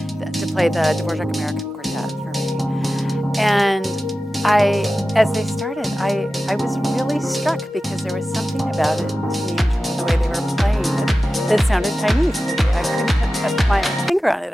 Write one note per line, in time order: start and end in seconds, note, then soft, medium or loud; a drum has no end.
0.00 0.31 G#2 medium
0.00 0.32 D#3 medium
0.00 0.32 G3 medium
0.00 0.32 A#3 medium
0.00 0.32 C4 medium
0.00 1.60 D#4 medium
0.00 1.61 D#5 medium
0.09 closed hi-hat soft
0.34 0.57 G#2 medium
0.34 0.57 D#3 medium
0.34 0.57 G3 medium
0.34 0.57 A#3 medium
0.34 0.57 C4 medium
0.34 open hi-hat loud
0.48 closed hi-hat medium
0.59 0.81 G#2 medium
0.59 0.82 D#3 medium
0.59 0.82 G3 medium
0.59 0.82 A#3 medium
0.59 0.82 C4 medium
0.59 closed hi-hat soft
0.73 open hi-hat medium
0.84 1.20 G#2 medium
0.84 1.20 D#3 medium
0.84 1.20 G3 medium
0.84 1.20 A#3 medium
0.84 1.20 C4 medium
0.84 open hi-hat loud
0.98 closed hi-hat medium
1.09 closed hi-hat soft
1.23 1.58 G#2 medium
1.23 1.58 D#3 medium
1.23 1.58 G3 medium
1.23 1.58 A#3 medium
1.23 1.58 C4 medium
1.34 open hi-hat loud
1.48 closed hi-hat medium
1.59 9.58 A#4 medium
1.59 9.58 A#5 medium
1.59 closed hi-hat soft
1.84 2.31 C#3 medium
1.84 2.32 F3 medium
1.84 2.32 G#3 medium
1.84 2.32 C4 medium
1.84 open hi-hat medium
1.84 tambourine medium
1.84 low conga medium
1.98 open hi-hat medium
1.98 tambourine soft
2.09 closed hi-hat soft
2.09 tambourine soft
2.34 2.56 C#3 medium
2.34 2.57 F3 medium
2.34 2.57 G#3 medium
2.34 2.57 C4 medium
2.34 open hi-hat medium
2.34 tambourine medium
2.48 closed hi-hat medium
2.59 2.81 C#3 medium
2.59 2.81 F3 medium
2.59 2.82 G#3 medium
2.59 2.82 C4 loud
2.59 closed hi-hat soft
2.84 3.20 C#3 medium
2.84 3.20 F3 medium
2.84 3.20 G#3 medium
2.84 3.20 C4 loud
2.84 open hi-hat loud
2.99 closed hi-hat medium
3.10 closed hi-hat soft
3.23 3.58 C#3 medium
3.23 3.58 F3 medium
3.23 3.58 G#3 medium
3.23 3.58 C4 medium
3.34 open hi-hat medium
3.34 tambourine medium
3.49 closed hi-hat medium
3.59 closed hi-hat soft
3.59 tambourine soft
3.84 4.32 G#2 medium
3.84 4.32 D#3 medium
3.84 4.32 G3 medium
3.84 4.32 A#3 medium
3.84 4.32 C4 medium
3.84 open hi-hat medium
3.84 tambourine medium
3.98 closed hi-hat medium
4.09 closed hi-hat soft
4.34 4.57 G#2 medium
4.34 4.57 D#3 medium
4.34 4.57 G3 medium
4.34 4.57 A#3 medium
4.34 4.57 C4 medium
4.34 open hi-hat medium
4.34 tambourine medium
4.49 closed hi-hat medium
4.59 4.82 G#2 medium
4.59 4.82 D#3 medium
4.59 4.82 G3 medium
4.59 4.82 A#3 medium
4.59 4.82 C4 loud
4.59 closed hi-hat soft
4.73 open hi-hat medium
4.84 5.20 G#2 medium
4.84 5.20 D#3 medium
4.84 5.20 G3 medium
4.84 5.20 A#3 medium
4.84 5.20 C4 loud
4.84 open hi-hat medium
4.98 closed hi-hat medium
4.98 tambourine soft
4.98 low conga medium
5.09 closed hi-hat soft
5.09 tambourine soft
5.23 5.58 G#2 medium
5.23 5.58 D#3 medium
5.23 5.58 G3 medium
5.23 5.58 A#3 medium
5.23 5.58 C4 medium
5.34 open hi-hat medium
5.34 tambourine medium
5.48 closed hi-hat medium
5.48 tambourine soft
5.59 closed hi-hat soft
5.59 tambourine soft
5.84 6.31 C#3 medium
5.84 6.31 F3 medium
5.84 6.32 G#3 medium
5.84 6.32 C4 medium
5.84 open hi-hat medium
5.84 tambourine medium
5.84 low conga medium
5.98 open hi-hat medium
5.98 tambourine soft
6.09 closed hi-hat soft
6.09 tambourine soft
6.34 6.56 C#3 medium
6.34 6.57 F3 medium
6.34 6.57 G#3 medium
6.34 6.57 C4 medium
6.34 open hi-hat medium
6.34 tambourine medium
6.48 closed hi-hat medium
6.59 6.81 C#3 medium
6.59 6.82 F3 medium
6.59 6.82 G#3 medium
6.59 6.82 C4 loud
6.59 closed hi-hat soft
6.84 7.20 C#3 medium
6.84 7.20 F3 medium
6.84 7.20 G#3 medium
6.84 7.20 C4 loud
6.84 open hi-hat medium
6.84 tambourine medium
6.98 closed hi-hat medium
7.10 closed hi-hat soft
7.10 tambourine soft
7.23 7.58 C#3 medium
7.23 7.58 F3 medium
7.23 7.58 G#3 medium
7.23 7.58 C4 medium
7.34 open hi-hat loud
7.49 closed hi-hat medium
7.49 tambourine soft
7.60 closed hi-hat soft
7.60 tambourine soft
7.84 8.31 G#2 medium
7.84 8.31 D#3 medium
7.84 8.32 G3 medium
7.84 8.32 A#3 medium
7.84 8.32 C4 medium
7.84 open hi-hat medium
7.84 tambourine medium
7.98 closed hi-hat medium
7.98 tambourine medium
8.09 closed hi-hat soft
8.09 tambourine soft
8.34 8.57 G#2 medium
8.34 8.57 D#3 medium
8.34 8.57 G3 medium
8.34 8.57 A#3 medium
8.34 8.57 C4 medium
8.34 open hi-hat medium
8.34 tambourine medium
8.49 closed hi-hat medium
8.49 tambourine medium
8.59 8.82 G#2 medium
8.59 8.82 D#3 medium
8.59 8.82 G3 medium
8.59 8.82 A#3 medium
8.59 8.82 C4 loud
8.59 closed hi-hat medium
8.73 open hi-hat medium
8.84 9.20 G#2 medium
8.84 9.20 D#3 medium
8.84 9.20 G3 medium
8.84 9.20 A#3 medium
8.84 9.20 C4 loud
8.84 open hi-hat medium
8.84 tambourine medium
8.98 closed hi-hat medium
8.98 tambourine soft
8.98 low conga medium
9.09 closed hi-hat medium
9.09 tambourine soft
9.23 9.58 G#2 medium
9.23 9.58 D#3 medium
9.23 9.58 G3 medium
9.23 9.58 A#3 medium
9.23 9.58 C4 medium
9.23 high conga medium
9.34 open hi-hat medium
9.34 tambourine medium
9.48 closed hi-hat medium
9.48 tambourine medium
9.59 9.92 A#1 medium
9.59 14.10 A#4 medium
9.59 14.10 A#5 medium
9.59 kick loud
9.59 clap soft
9.59 closed hi-hat medium
9.59 cabasa soft
9.73 closed hi-hat soft
9.83 10.31 C#3 medium
9.83 10.31 F3 medium
9.83 10.32 G#3 medium
9.83 10.32 C4 medium
9.83 open hi-hat loud
9.83 cabasa medium
9.98 10.34 A#1 medium
9.98 closed hi-hat soft
9.98 cabasa soft
10.09 kick loud
10.09 clap soft
10.09 closed hi-hat medium
10.09 cabasa soft
10.23 closed hi-hat soft
10.33 10.53 C#2 loud
10.33 10.56 C#3 medium
10.33 10.56 F3 medium
10.33 10.57 G#3 medium
10.33 10.57 C4 medium
10.33 open hi-hat loud
10.33 cabasa medium
10.48 closed hi-hat soft
10.48 cabasa soft
10.59 10.69 A#2 medium
10.59 10.81 C#3 medium
10.59 10.82 F3 medium
10.59 10.82 G#3 medium
10.59 10.82 C4 loud
10.59 kick loud
10.59 clap soft
10.59 closed hi-hat medium
10.59 cabasa soft
10.73 11.04 F2 medium
10.73 closed hi-hat soft
10.84 11.20 C#3 medium
10.84 11.20 F3 medium
10.84 11.20 G#3 medium
10.84 11.20 C4 loud
10.84 open hi-hat loud
10.84 cabasa medium
10.98 closed hi-hat soft
10.98 cabasa soft
11.09 kick loud
11.09 clap medium
11.09 closed hi-hat medium
11.09 cabasa soft
11.23 11.35 C#2 medium
11.23 11.58 C#3 medium
11.23 11.58 F3 medium
11.23 11.58 G#3 medium
11.23 11.58 C4 medium
11.23 closed hi-hat soft
11.34 11.50 A#2 medium
11.34 open hi-hat loud
11.34 cabasa medium
11.48 11.56 A#1 loud
11.48 closed hi-hat soft
11.48 cabasa soft
11.59 kick loud
11.59 clap medium
11.59 closed hi-hat medium
11.59 cabasa soft
11.73 closed hi-hat soft
11.84 12.31 D#3 medium
11.84 12.31 G3 medium
11.84 12.32 A#3 medium
11.84 12.32 C4 medium
11.84 open hi-hat loud
11.84 cabasa medium
11.98 12.36 G#1 loud
11.98 closed hi-hat soft
11.98 cabasa soft
12.09 kick loud
12.09 clap medium
12.09 closed hi-hat medium
12.09 cabasa soft
12.23 closed hi-hat soft
12.34 12.53 C2 medium
12.34 12.56 D#3 medium
12.34 12.57 G3 medium
12.34 12.57 A#3 medium
12.34 12.57 C4 medium
12.34 open hi-hat loud
12.34 cabasa medium
12.48 closed hi-hat soft
12.48 cabasa soft
12.59 12.69 G#2 medium
12.59 12.81 D#3 medium
12.59 12.82 G3 medium
12.59 12.82 A#3 medium
12.59 12.82 C4 loud
12.59 kick loud
12.59 clap medium
12.59 closed hi-hat medium
12.59 cabasa soft
12.73 13.04 D#2 medium
12.73 open hi-hat medium
12.84 13.20 D#3 loud
12.84 13.20 G3 medium
12.84 13.20 A#3 medium
12.84 13.20 C4 loud
12.84 open hi-hat loud
12.84 cabasa medium
12.98 closed hi-hat soft
12.98 cabasa soft
13.09 kick loud
13.09 clap medium
13.09 closed hi-hat medium
13.09 cabasa soft
13.23 13.35 C2 medium
13.23 13.58 D#3 medium
13.23 13.58 G3 medium
13.23 13.58 A#3 medium
13.23 13.58 C4 loud
13.23 closed hi-hat soft
13.34 13.49 G#2 medium
13.34 open hi-hat loud
13.34 cabasa medium
13.48 13.56 G#1 loud
13.48 closed hi-hat soft
13.48 cabasa soft
13.59 13.91 A#1 medium
13.59 kick loud
13.59 clap medium
13.59 closed hi-hat medium
13.59 cabasa soft
13.73 closed hi-hat soft
13.84 14.10 C#3 medium
13.84 14.10 F3 medium
13.84 14.10 G#3 medium
13.84 14.10 C4 loud
13.84 clap medium
13.84 open hi-hat loud
13.84 cabasa medium
13.98 14.10 A#1 loud
13.98 closed hi-hat soft
13.98 cabasa soft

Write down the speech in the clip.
th- to play the Dvorak American Quartet for me, and I as they started, I, I was really struck because there was something about it to me in terms of the way they were playing that, that sounded Chinese to me. I couldn't put a, my finger on it.